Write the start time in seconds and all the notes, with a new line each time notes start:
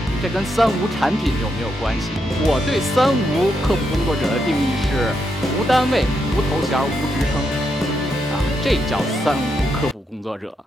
0.07 A#1 A#2 F3 A#3, kick, open hi-hat
0.37 G1 G2 D3 G3
0.66 D2 D3 A3 D4, snare, open hi-hat
1.25 G1 G2 D3 G3, kick, open hi-hat
1.86 A1 A2 E3 A3, kick
2.16 E5, mid tom
2.30 snare
2.45 G1 G2 D3 G3 D4 A4 D5, kick, crash
2.75 G1 G2 D3 G3, open hi-hat
3.04 G1 G2 D3 G3, snare, open hi-hat
3.34 G1 G2 D3 G3 C5, open hi-hat
3.65 D2 G2 D3 G3, kick, open hi-hat
3.82 A#4
3.94 G1 G2 D3 G3 D5, kick, open hi-hat
4.23 D2 G2 D3 G3 F5, snare, open hi-hat
4.40 snare
4.53 G1 G2 D3 G3 G5, open hi-hat
4.82 G1 G2 D3 G3, kick, open hi-hat
5.13 G1 G2 D3 G3, open hi-hat
5.43 G1 G2 D3 G3, snare, open hi-hat
5.72 G1 G2 D3 G3, open hi-hat
6.02 D2 G2 D3 G3, kick, open hi-hat
6.32 G1 G2 D3 G3, kick, open hi-hat
6.48 snare
6.62 D2 G2 D3 G3, snare, open hi-hat
6.78 snare
6.91 G1 G2 D3 G3 F5, open hi-hat
7.21 D2 D3 A3 D4 A4 D5, kick, crash
7.51 D2 D3 A3 D4, open hi-hat
7.81 D2 D3 A3 D4, snare, open hi-hat
8.10 D2 D3 A3 D4 C5, open hi-hat
8.39 A1 D3 A3 D4, kick, open hi-hat
8.44 D5
8.69 D2 D3 A3 D4, kick, open hi-hat
8.99 A2 D3 A3 D4, snare, open hi-hat
9.03 G5
9.28 D2 D3 A3 D4, open hi-hat
9.58 D2 D3 A3 D4, kick, open hi-hat
9.63 F5
9.88 D2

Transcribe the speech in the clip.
这跟三无产品有没有关系？我对三无科普工作者的定义是：无单位、无头衔、无职称，啊，这叫三无科普工作者。